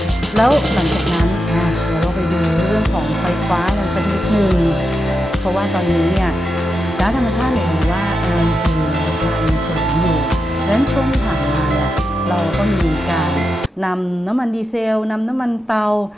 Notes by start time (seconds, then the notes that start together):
Already playing: F2 A5
0.08 A3 C4 E4 C5 F5, kick, snare, tambourine
0.23 snare, clap
0.35 C2 F3 A3 C4 E4 C5 E6, snare, clap
0.49 C4 E4 C5, snare, clap
0.57 snare
0.63 F5, snare, tambourine
0.70 snare
0.77 C4 E4 C5, snare, clap
0.84 snare
0.91 A3 C4 E4 C5 E6, snare
0.99 snare
1.06 snare
1.13 snare
1.18 A1 A2 E3 A3 C4 E4 A4 C5 E5, kick, clap, crash, tambourine
1.34 clap
1.46 A3 C4 E4 C5 E5, ride
1.61 clap, tambourine
1.74 A3 C4 E4 C5 D5, clap, ride
2.01 E2 A2 E3 A3 C4 E4 C5 G5, kick, snare, clap, ride, tambourine
2.17 clap
2.29 A3 C4 E4 C5 E5, ride
2.44 clap, tambourine
2.56 A1 A3 C4 E4 C5 E5, ride
2.84 A1 A2 E3 A3 C4 E4 C5 D5, kick, clap, ride, tambourine
3.00 clap
3.13 A3 C4 E4 C5 E5, ride
3.27 clap, tambourine
3.40 A3 C4 E4 C5 G5, clap, ride
3.68 E2 A2 E3 A3 C4 E4 C5 E5, kick, snare, clap, ride, tambourine
3.95 A3 C4 E4 C5 E5, ride
4.09 clap, tambourine
4.22 A1 A3 C4 E4 C5 D5, ride
4.50 C2 C3 E3 G3 D4 E4 G4 C5 E5, kick, clap, ride, tambourine
4.66 clap
4.78 G3 D4 E4 C5 E5, ride
4.92 clap, tambourine
5.06 G3 D4 E4 C5 E5, clap, ride
5.33 G2 C3 E3 G3 D4 E4 C5, kick, snare, clap, ride, tambourine
5.48 clap
5.61 G3 D4 E4 C5 E5, ride
5.75 clap
5.88 E2 G3 D4 E4 C5 E5, ride
6.16 F1 F2 F3 A3 C4 E4 A4 C5 E5, kick, clap, ride, tambourine
6.31 clap
6.44 F3 C4 E4 A4 E5, clap, ride
6.58 clap, tambourine
6.70 F3 A3 C4 E4 A4 C5 E5, ride
6.86 clap
6.99 C2 F3 A3 C4 E4 A4 C5 F5, kick, snare, clap, ride, tambourine
7.13 clap, tambourine
7.26 F3 C4 E4 A4 E5, ride, tambourine
7.40 clap, tambourine
7.54 F2 F3 C4 E4 A4 C5 E5, ride
7.81 A1 A2 E3 A3 C4 E4 C5 E5, kick, clap, ride, tambourine
7.96 clap
8.09 A3 C4 E4 C5 G5 A5, ride
8.24 clap, tambourine
8.37 A3 C4 E4 C5 E5, clap, ride
8.65 E2 A2 E3 A3 C4 E4 C5 E5 C6, kick, snare, clap, ride, tambourine
8.80 clap
8.92 A3 C4 E4 C5 E5, ride
9.06 tambourine
9.20 A1 A3 C4 E4 C5 D5 E6, ride
9.48 A1 A2 E3 A3 C4 E4 C5 E5, kick, clap, ride, tambourine
9.63 clap
9.76 A3 C4 E4 C5 E5 A5, ride
9.89 clap, tambourine
10.03 A3 C4 E4 C5 E5, clap, ride
10.30 E2 A2 E3 A3 C4 E4 C5 C6, kick, snare, clap, ride, tambourine
10.45 clap
10.58 A3 C4 E4 C5 E5 G5, ride
10.73 clap, tambourine
10.86 A1 A3 C4 E4 C5 E5 E6, ride
11.13 C2 C3 E3 G3 D4 E4 G4 C5 E5, kick, clap, ride, tambourine
11.28 clap
11.42 G3 D4 E4 C5 E5 C6, ride
11.55 clap, tambourine
11.68 G3 D4 E4 C5 E5, clap, ride
11.96 G2 C3 E3 G3 D4 E4 C5 G5 D6, kick, snare, clap, ride, tambourine
12.11 clap
12.25 G3 D4 E4 C5 E5, ride
12.38 clap, tambourine
12.51 C2 G3 D4 E4 C5 E5 E6, ride
12.79 F1 F2 F3 A3 C4 E4 A4 C5 E5 F5, kick, clap, ride, tambourine
12.94 tambourine
13.08 F3 C4 E4 A4 E5 A5, ride
13.22 clap, tambourine
13.35 F3 A3 C4 E4 A4 C5 E5 F5, ride
13.62 C5